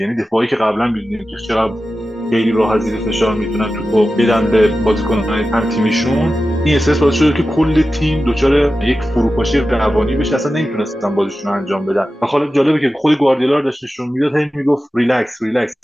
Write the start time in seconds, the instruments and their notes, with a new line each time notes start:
0.51 sub bass A#1, synth drone A#3 A#4, ambient pad A#3, synth texture A#4 A#5
0.79 ambient pad G#4 C5
0.85 ambient pad F4
2.32 sub bass G#1, ambient pad G#3
2.46 ambient pad D#4
3.11 ambient pad A#4
4.08 sub bass A#1, ambient pad A#3
4.27 ambient pad F4
4.86 ambient pad C#5
5.83 sub bass D#2, ambient pad D#4
7.60 sub bass A#1, synth drone A#3 A#4, ambient pad A#3
7.75 ambient pad F4
7.88 ambient pad G#4
8.02 ambient pad C5
8.14 ambient pad C#5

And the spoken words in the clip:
یعنی دفاعی که قبلا می‌دونیم که چقدر خیلی راحت زیر فشار می‌تونن توپو بدن به بازیکنان هم تیمیشون. این احساس باعث شده که کل تیم دچار یک فروپاشی روانی بشه. اصلا نمی‌تونستن بازیشون رو انجام بدن. و حالا جالبه که خود گواردیولا داشت نشون می‌داد هی می‌گفت relax relax.